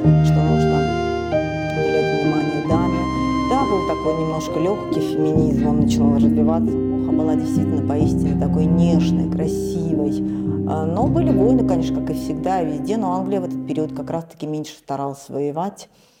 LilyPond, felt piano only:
\new Staff \with { instrumentName = "Felt piano" } { \time 6/8 \key c \minor \tempo 4. = 44 ees,8 bes8 g'8 ees''8 bes'8 ees'8 | c,8 c'8 g'8 ees''8 c''8 ees'8 | c,8 g,8 ees'8 g'8 ees'8 g,8 | c,8 c'8 ees'8 g'8 ees'8 g,8 |
<c, c c' ees' g' ees''>2. | }